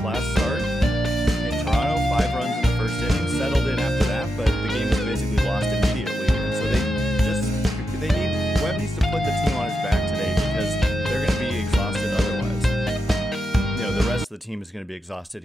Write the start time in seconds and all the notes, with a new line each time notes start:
Already playing: G2 D#3 G3 A#3 D#4
0.14 A#1 D#4 A#4, open hi-hat
0.35 D#2 G2 D#3 G3 A#3 D#4 C5, kick, snare, closed hi-hat
0.57 G#1 G3 A#3 D#4, open hi-hat
0.80 A#1 A#2 D3 F3 A#3 D4 D5, kick, closed hi-hat
1.05 A#3 D5, open hi-hat
1.27 D3 F3 A#3 D4, kick, snare, closed hi-hat
1.50 D2 F3 A#3 D4 D#5, open hi-hat
1.67 G5
1.73 D2 F3 F5, kick, closed hi-hat
1.95 C2 F3 A#3 D4, open hi-hat
2.17 D3 F3 A#3 D4, kick, snare, closed hi-hat
2.41 G#3, open hi-hat
2.53 A#3
2.63 A#1 A#2 D3 F3 A#3 D4 A#4, kick, closed hi-hat
2.87 A#3, open hi-hat
2.98 A#1
3.08 F2 D3 F3 A#3 D4, kick, snare, closed hi-hat
3.30 D2 F3 A#3 D4, open hi-hat
3.55 A#1 F3 A#4, kick, closed hi-hat
3.77 C2 F3 A#3 D4 C5, open hi-hat
4.00 D3 F3 A#3 D4, kick, snare, closed hi-hat
4.23 G1 A#3, open hi-hat
4.46 G#1 G#2 D#3 G#3 C4 D#4 A#4, kick, closed hi-hat
4.69 C4 C5, open hi-hat
4.91 D#3 G#3 C4 D#4, kick, snare, closed hi-hat
5.15 C2 G#3 C4 D#4, open hi-hat
5.38 C2 G#3 C5, kick, closed hi-hat
5.61 A#1 G#3 C4 D#4 D#5, open hi-hat
5.82 D#3 G#3 C4 D#4 D#5, kick, snare, closed hi-hat
6.06 C4 C5, open hi-hat
6.28 G#1 G#2 D#3 G#3 C4 D#4, kick, closed hi-hat
6.51 A#3, open hi-hat
6.63 G#1 C4
6.73 D#2 D#3 G#3 C4 D#4, kick, snare, closed hi-hat
6.96 C2 G#3 C4 D#4, open hi-hat
7.19 G#1 G#3, kick, closed hi-hat
7.41 A#1 G#3 A#3 C4 D#4, open hi-hat
7.53 C4
7.64 D#3 G#3 C4 D#4, kick, snare, closed hi-hat
7.87 G1 C4, open hi-hat
8.09 F1 F2 C3 D#3 G#3 D#4 D#5, kick, closed hi-hat
8.33 G#3, open hi-hat
8.55 C3 D#3 G#3 D#4, kick, snare, closed hi-hat
8.78 G#1 D#3 G#3 D#4, open hi-hat
9.01 G#1 D#3 F5, kick, closed hi-hat
9.23 G1 D#3 G#3 D#4, open hi-hat
9.45 C3 D#3 G#3 D#4, kick, snare, closed hi-hat
9.69 G#3, open hi-hat
9.91 F1 F2 C3 D#3 G#3 D#4 D#5, kick, closed hi-hat
10.15 G#3, open hi-hat
10.26 F1
10.36 C2 C3 D#3 G#3 D#4, kick, snare, closed hi-hat
10.58 G#1 D#3 G#3 D#4, open hi-hat
10.82 F1 D#3 C5, kick, closed hi-hat
11.04 G1 D#3 G#3 D#4 C5, open hi-hat
11.26 C3 D#3 G#3 D#4, kick, snare, closed hi-hat
11.51 F1 G#3, open hi-hat
11.72 G1 G2 D#3 G3 A#3 D#4 A#4, kick, closed hi-hat
11.96 A#3 C5, open hi-hat
12.18 D#3 G3 A#3 D#4, kick, snare, closed hi-hat
12.41 A#1 G3 A#3 D#4, open hi-hat
12.64 A#1 G3 C5, kick, closed hi-hat
12.86 G#1 G3 A#3 D#4 D#5, open hi-hat
13.08 D#3 G3 A#3 D#4 D#5, kick, snare, closed hi-hat
13.32 A#3 A#4, open hi-hat
13.54 G1 G2 D#3 G3 A#3 D#4, kick, closed hi-hat
13.77 A#3, open hi-hat
13.89 G1
13.99 A#1 D#3 G3 A#3 D#4, kick, snare, closed hi-hat
14.21 D#4